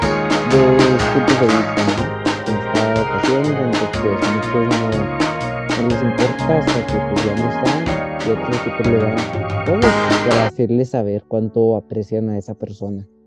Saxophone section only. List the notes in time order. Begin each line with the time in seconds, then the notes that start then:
0.03 C#4 F4 G#4
2.47 D#4 G4 A#4
3.46 D#4 G#4
3.94 A#3 C#4 F4
4.93 A#3 C#4 F4
9.83 C3 D#3 G#3
10.32 D#3 G3 A#3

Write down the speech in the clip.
dos puntos de vista, ¿no? En esta ocasión donde pues muchos no, no les importa hasta que pues ya no están y otros que pues lo dan todo pues para hacerles saber cuánto aprecian a esa persona.